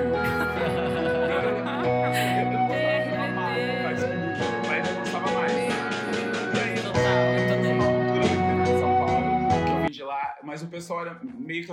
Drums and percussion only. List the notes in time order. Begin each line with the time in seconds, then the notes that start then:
4.41 snare
4.62 snare
4.83 snare
5.05 snare
5.25 snare
5.47 snare
5.69 snare
5.90 snare
6.12 snare
6.32 snare
6.53 snare
6.75 snare
6.95 kick, crash
7.38 closed hi-hat
7.81 kick, closed hi-hat
8.22 snare, closed hi-hat
8.65 closed hi-hat
9.08 kick, closed hi-hat
9.50 kick, closed hi-hat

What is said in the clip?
Musical. eu, eu, eu não Tem gostava, eu não amava RBD. o High School Musical, mas eu gostava mais. Meu Deus. E aí, eu não sei, Total, eu eu não sei se é uma cultura do interior de São Paulo, que eu vim de lá, mas o pessoal era, meio que